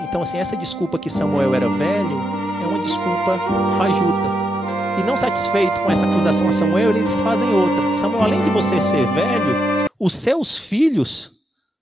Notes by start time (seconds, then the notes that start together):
Already playing: G2 A#3 C4 D4 G4 G5
1.14 G2 A#3 D4 G4 A#4
2.04 C4
2.33 D4
2.61 D#4
2.90 F4
3.48 G2 A#3 D4 F4 G4
4.68 F4 C5
5.29 D5
5.88 G2 G3 C4 D#4 G4 C5 D#5
6.48 C5
7.06 D4 A#4
8.19 G2 A3 C4 D4 F#4 A4 D5
8.77 D5
9.34 D4 C5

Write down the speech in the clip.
Então, assim, essa desculpa que Samuel era velho é uma desculpa fajuta. E não satisfeito com essa acusação a Samuel, eles fazem outra. Samuel, além de você ser velho, os seus filhos,